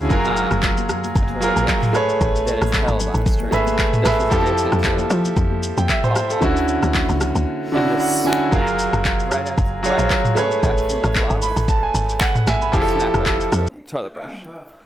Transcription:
Already playing: D3 C#4 E4 F4 F#4 G#4
0.09 F#1 F#3 F4 G#4 A#4, kick, shaker
0.25 shaker
0.37 shaker
0.51 F#1, cross-stick, high conga, shaker
0.63 kick, clap, low conga, shaker
0.77 high conga, shaker
0.89 F#2, cross-stick, low conga, shaker
1.04 high conga, shaker
1.15 F#1, kick, low conga, shaker
1.30 high conga
1.40 F#3 F4 G#4 A#4, shaker
1.56 A#1, high conga, shaker
1.68 kick, clap, low conga, shaker
1.83 mid tom, shaker
1.93 A3 G#4 B4 C#5, cross-stick, shaker
2.09 shaker
2.21 A1, kick, shaker
2.36 shaker
2.47 shaker
2.62 A1, cross-stick, high conga, shaker
2.73 kick, clap, low conga, shaker
2.88 G#1, high conga, shaker
3.00 low conga, shaker
3.14 A1, high conga, shaker
3.26 kick, low conga, shaker
3.40 high conga
3.51 G#1 A3 G#4 B4 E5, shaker
3.67 high conga, shaker
3.79 kick, clap, low conga, shaker
3.93 mid tom, shaker
4.04 A1 A3 G#4 B4 E5, cross-stick, snare, shaker
4.20 shaker
4.30 F2 F3 E4 G4 A4, kick, shaker
4.46 shaker
4.58 shaker
4.72 F2, cross-stick, high conga, shaker
4.84 kick, clap, low conga, shaker
4.98 high conga, shaker
5.10 F3, cross-stick, low conga, shaker
5.25 high conga, shaker
5.37 F2, kick, low conga, shaker
5.51 high conga
5.63 shaker
5.77 F2 G5, high conga, shaker
5.89 E5, kick, clap, low conga, shaker
6.04 C5, mid tom, shaker
6.16 cross-stick, shaker
6.30 A4, shaker
6.41 D2 D3 C#4 E4 F#4, kick, shaker
6.57 shaker
6.68 shaker
6.83 D2, cross-stick, high conga, shaker
6.94 kick, clap, low conga, shaker
7.09 C#2, high conga, shaker
7.21 cross-stick, low conga, shaker
7.35 D2, high conga, shaker
7.72 D3 C#4 E4 F#4 D5
8.00 F#5
8.25 D3 C#4 E4 F#4 G#5
8.51 F#1 F#3 F4 G#4 A#4, kick, shaker
8.67 shaker
8.79 shaker
8.93 F#1, cross-stick, shaker
9.05 kick, clap, shaker
9.20 shaker
9.31 F#2, cross-stick, shaker
9.46 shaker
9.58 F#1, kick, shaker
9.83 F#3 F4 G#4 C#5, shaker
9.99 A#1, shaker
10.10 kick, clap, shaker
10.25 mid tom, shaker
10.35 A3 G#4 B4 C#5, cross-stick, shaker
10.51 shaker
10.63 A1, kick, shaker
10.78 shaker
10.89 shaker
11.04 A1, cross-stick, shaker
11.16 kick, clap, shaker
11.30 G#1, shaker
11.42 B5, shaker
11.56 A1, shaker
11.68 A5, kick, shaker
11.83 G#5
11.95 G#1, shaker
12.09 shaker
12.21 F#5, kick, clap, shaker
12.35 F#5, mid tom, shaker
12.47 A1 E5 G#5, cross-stick, snare, shaker
12.62 B5, shaker
12.72 F1 F3 E4 G4 G#4, kick, shaker
12.82 A4
12.88 shaker
13.00 shaker
13.14 F1, cross-stick, shaker
13.26 kick, clap, shaker
13.41 shaker
13.52 F2, cross-stick, shaker

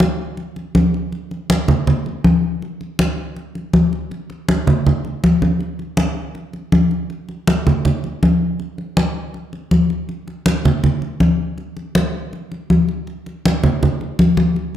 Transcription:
0.00 high conga
0.37 high conga
0.56 high conga
0.75 high conga
0.94 high conga
1.12 high conga
1.31 high conga
1.50 high conga
1.68 high conga, low conga
1.87 high conga, low conga
2.06 high conga
2.24 high conga
2.62 high conga
2.81 high conga
2.99 high conga
3.37 high conga
3.55 high conga
3.73 high conga
3.93 high conga
4.11 high conga
4.30 high conga
4.49 high conga
4.67 high conga, low conga
4.87 high conga, low conga
5.05 high conga
5.24 high conga
5.42 high conga
5.61 high conga
5.79 high conga
5.97 high conga
6.35 high conga
6.53 high conga
6.72 high conga
6.91 high conga
7.10 high conga
7.29 high conga
7.47 high conga
7.67 high conga, low conga
7.85 high conga, low conga
8.04 high conga
8.23 high conga
8.60 high conga
8.78 high conga
8.97 high conga
9.34 high conga
9.53 high conga
9.71 high conga
9.90 high conga
10.09 high conga
10.28 high conga
10.46 high conga
10.65 high conga, low conga
10.84 high conga, low conga
11.02 high conga
11.20 high conga
11.58 high conga
11.77 high conga
11.95 high conga
12.33 high conga
12.52 high conga
12.70 high conga
12.89 high conga
13.07 high conga
13.26 high conga
13.46 high conga
13.64 high conga, low conga
13.83 high conga, low conga
14.01 high conga
14.19 high conga
14.37 high conga
14.56 high conga

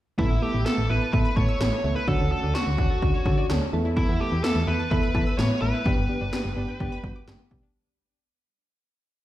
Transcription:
0.19 A1 E3 B3 E4 A4, kick
0.30 A1 B3
0.42 A3 B3 E4 G4 A4
0.54 A1 E4
0.66 B3 E4 A4, snare
0.78 A1
0.90 A1 B3 E4 A4 B4
1.01 A5
1.13 A1 B3 E4 A4 B4 E5, kick
1.25 B5
1.37 A2 B3 E4 A4 C#5 A5, kick
1.49 E6
1.60 A1 E3 B3 E4 A4, snare
1.72 B3
1.84 C#2 A3 B3 E4 A4
1.96 E4 B4
2.08 D2 F#3 C#4 D4 F#4 A4, kick
2.20 D2 C#4
2.31 A3 C#4 D4 F#4 A4
2.43 D2 D4
2.55 C#4 D4 F#4, snare
2.67 D2
2.78 D2 C#4 D4 F#4, kick
2.90 A4
3.02 D2 C#4 D4 F#4, kick
3.14 C#5
3.26 D3 C#4 D4 F#4 A4, kick
3.38 D5
3.49 D2 F#3 C#4 D4 A4, snare
3.61 C#4
3.73 E2 A3 B3 E4 A4
3.85 E4
3.97 E3 E4, kick
4.08 E2 B3
4.20 A3 B3 E4 G4 A4
4.32 E2 E4
4.44 B3 E4 A4, snare
4.56 E2
4.67 E2 B3 E4 A4 B4
4.79 A5
4.91 E2 B3 E4 A4 B4 E5, kick
5.03 B5
5.15 E3 B3 E4 A4 A5, kick
5.27 E6
5.38 A2 E3 B3 E4 B4 C#5, snare
5.50 B3
5.62 A1 A3 B3 E4 B4
5.74 E4
5.86 G1 D3 B3 D4 G4, kick
5.97 G1 B3
6.09 G3 B3 D4 G4
6.21 G1 D4
6.33 B3 D4 G4, snare
6.45 G1
6.57 G1 B3 D4 G4
6.68 G5
6.80 G1 B3 D4 G4 D5, kick
6.92 B5
7.04 G2 B3 D4 F#4 G5, kick
7.16 D6
7.27 G1 D3 B3 D4 G4, snare
7.39 B3
7.51 B1 G3 B3 D4 G4, kick
7.63 D4

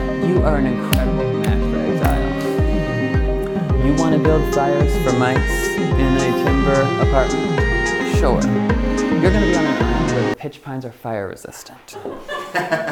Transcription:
Already playing: D#3 G3 A#3 C4 D#4 C5
0.00 G4
0.08 D#5
0.20 G4 D#5, mid tom
0.36 G#3 C5 D#5, kick
0.50 G3 D#5
0.63 D#4 G4
0.79 C5
0.91 G3 C4 D#5, kick
1.05 G4, mid tom
1.19 G3 C5
1.33 G#3 D#4 D#5
1.47 G3 A#3 G4, kick
1.62 C5
1.75 D#4 D#5
1.89 C4 G4 C5, mid tom
2.03 C4 C#4 C5, kick
2.16 G3 D#5
2.31 G4
2.44 G4 C5
2.59 D#4 D#5, kick
2.72 G3 G4, mid tom
2.85 G4 D#6
3.00 C4 G4
3.14 G4 G6, kick
3.27 G4 D#5
3.41 G3 G4
3.55 G3 G4, mid tom
3.69 F3 G3 C4 G#4, kick, riser
3.84 C5
3.97 C4 G4, shaker
4.11 G4 G#4, mid tom
4.25 G#3 F4 C5, kick, cross-stick
4.38 G3 G4
4.52 G#4, shaker
4.66 F4 C5
4.80 G4 G#4, kick
4.90 G3 G5, mid tom
4.95 G#4
5.08 C4 C5, shaker
5.22 G4
5.36 G#3 G#4 A#4, kick, cross-stick
5.49 F4 C5
5.63 G3 G4, shaker
5.77 C4 G#4, mid tom
5.91 G3 F4 C5, kick
6.05 G4
6.19 C4 G#4, shaker
6.33 G4 C5
6.47 G#3 G4, kick, cross-stick
6.60 G3 G#4, mid tom
6.74 C5, shaker
6.88 F4 G4
7.02 G#4, kick
7.16 G3 C5
7.30 C4 G4, shaker
7.44 G#4, mid tom
7.58 G#3 A#4 C5, kick, cross-stick
7.72 F4 G4
7.86 G3 G#4, shaker
8.00 C4 G#4 C5
8.13 G#3 G#4, kick
8.28 D#4 A#4, mid tom
8.42 C4 C5, shaker
8.54 G#4 A#4
8.69 A#3 C4 A#4, kick, cross-stick
8.83 G#3 C5
8.98 G#4, shaker
9.11 D#4 A#4, mid tom
9.25 D#4 A#4 C5, kick
9.39 G#3 G#4
9.53 C4 A#4, shaker
9.66 C5
9.80 A#3 F4 G#4, kick, cross-stick
9.94 D#4 A#4, mid tom
10.08 G#3 D#4 C5, shaker
10.13 C5
10.22 C4 G#4

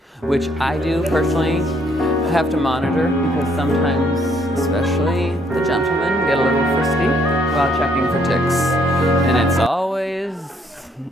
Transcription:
0.21 D#2 A#3 F#4
0.65 D#4
1.11 A#3 C#4 F#4
1.99 A#3 C#4 F#4
2.83 F2 C#4 G#4
3.25 B3
3.69 A#3 C#4 G#4 A#4
4.57 A#3 C#4 G#4
5.50 D#2 A#3 C#4 F#4 A#4
5.96 G#4
6.41 A#3 C#4 F#4
6.81 C#5
7.25 F#4 D#5
8.11 F1 F2 F4 G#4
8.57 D#4
9.00 A#3 C#4 A#4
9.45 D#4

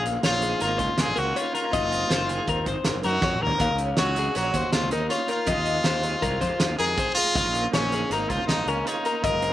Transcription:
Already playing: A#1 C#3 F3 F4 F5
0.06 A#3, closed hi-hat
0.23 A#1 F3 F4 C#5, snare, closed hi-hat
0.42 D#4 G#4, closed hi-hat
0.60 G#1 A#3 F4 A#4, closed hi-hat
0.78 C#2 G#2 C5, kick, closed hi-hat
0.98 C#2 F4 G#4, snare, closed hi-hat
1.08 A#1
1.16 C#2 C4 F#4 A#4, closed hi-hat
1.25 D#4
1.36 C#3 D#4 F4 C#5, closed hi-hat
1.54 G#3 F4 A#4, closed hi-hat
1.64 A#3
1.72 G#1 G#2 D#4 D#5, kick, closed hi-hat
1.82 F#1
1.92 C4, closed hi-hat
2.10 F#1 D#3 C5, snare, closed hi-hat
2.28 C4 G#4, closed hi-hat
2.38 D#4
2.47 D#2 C4 A#4, kick, closed hi-hat
2.66 G#1 D#3 C5, kick, closed hi-hat
2.84 G#1 A#4, snare, closed hi-hat
2.95 F#1
3.03 F#2 D#4 F#4 A#4, closed hi-hat
3.21 F2 G#2 C4 C#5, kick, snare
3.32 D#4, mid tom
3.42 D#2 C4 A#4
3.47 floor tom
3.59 D#2 D#3 D#4 F5, kick, closed hi-hat
3.71 C#2
3.78 C#4, closed hi-hat
3.97 C#2 F#3 F#4 C#5, snare, closed hi-hat
4.16 D#4 G#4, closed hi-hat
4.35 A#1 C#4 F#4 A#4, closed hi-hat
4.53 D#2 A#2 C5, kick, closed hi-hat
4.73 D#2 D#4 F4, snare, closed hi-hat
4.83 C#2
4.91 D#2 C4 D#4 A#4, closed hi-hat
5.00 D#4
5.09 C#3 F4 C#5, closed hi-hat
5.28 D#3 F4 A#4, closed hi-hat
5.47 F2 D#4 D#5, kick, closed hi-hat
5.57 D#2
5.66 G#3, closed hi-hat
5.84 D#2 F3 C5, snare, closed hi-hat
6.03 D#4 G#4, closed hi-hat
6.22 C2 G#3 A#4, kick, closed hi-hat
6.40 F2 C3 C5, kick, closed hi-hat
6.59 F2 D#4, snare, closed hi-hat
6.70 D#2
6.78 F2 D#4 G#4 A#4, closed hi-hat
6.97 F2 D#4 C5, kick, closed hi-hat
7.14 G#3 F4 G#4, closed hi-hat
7.35 C#2 C#3 D#4 F5, kick, closed hi-hat
7.45 A#1
7.55 A#3, closed hi-hat
7.72 A#1 F3 C#4 C#5, snare, closed hi-hat
7.92 D#4 G#4, closed hi-hat
8.10 G#1 A#3 D#4 A#4, closed hi-hat
8.29 C#2 G#2 F4 C5, kick, closed hi-hat
8.47 C#2 D#4 F4, snare, closed hi-hat
8.58 A#1
8.66 C#2 C#4 D#4 A#4, closed hi-hat
8.85 C#3 D#4 F4 C#5, closed hi-hat
9.05 A#3 A#4, closed hi-hat
9.23 G#1 G#2 F4 A#4 D#5, kick, closed hi-hat
9.33 F#1
9.42 C4, closed hi-hat

